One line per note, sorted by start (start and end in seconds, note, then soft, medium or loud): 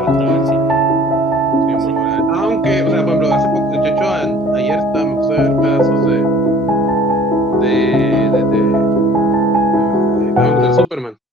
0.00 0.11 F#3 soft
0.00 0.11 F#4 medium
0.00 0.07 E5 medium
0.00 0.11 B5 medium
0.07 2.61 C#3 medium
0.07 0.41 E5 medium
0.28 0.62 C#4 soft
0.28 0.61 E4 soft
0.48 0.82 E5 soft
0.70 1.03 A5 medium
0.90 1.24 E4 soft
1.11 1.45 E5 soft
1.32 1.66 A5 soft
1.52 1.88 C#4 soft
1.52 1.88 E4 soft
1.74 2.10 E5 soft
1.96 2.33 A5 soft
2.18 2.55 E4 soft
2.42 2.65 E5 soft
2.64 5.34 C#3 soft
2.64 3.01 D#5 soft
2.87 3.24 G#3 soft
2.87 3.24 E4 soft
3.10 3.46 D#5 soft
3.31 3.68 G#5 medium
3.52 3.90 E4 soft
3.76 4.13 D#5 soft
3.98 4.36 G#5 soft
4.23 4.61 G#3 soft
4.23 4.60 E4 soft
4.46 4.84 D#5 soft
4.70 5.07 G#5 soft
4.94 5.30 E4 soft
5.16 5.39 D#5 soft
5.37 7.88 C#3 medium
5.37 5.73 E5 soft
5.58 5.94 E4 soft
5.79 6.15 G#3 soft
5.79 6.15 B4 soft
6.02 6.37 E4 soft
6.25 6.59 E5 soft
6.46 6.80 E4 soft
6.68 7.02 G#3 soft
6.68 7.02 G#5 soft
6.88 7.10 A5 soft
7.10 7.43 G#5 soft
7.31 7.64 E4 soft
7.52 7.85 G#3 soft
7.52 7.73 F#4 soft
7.73 8.06 E4 soft
7.92 10.35 C#3 medium
7.92 8.27 E5 medium
8.12 8.46 G#3 soft
8.12 8.46 E4 soft
8.33 8.67 B4 soft
8.53 8.87 G#3 soft
8.53 8.87 E4 soft
8.74 9.07 E5 soft
8.96 9.28 E4 soft
9.14 9.48 G#3 soft
9.14 9.48 G#5 soft
9.33 9.55 A5 soft
9.55 9.89 G#5 medium
9.73 10.08 E4 soft
9.93 10.28 G#3 soft
9.93 10.16 F#4 soft
10.15 10.37 E4 soft
10.36 10.85 B2 medium
10.36 10.71 F#5 medium
10.57 10.85 F#4 soft
10.78 10.85 F#3 soft
10.78 10.85 B4 medium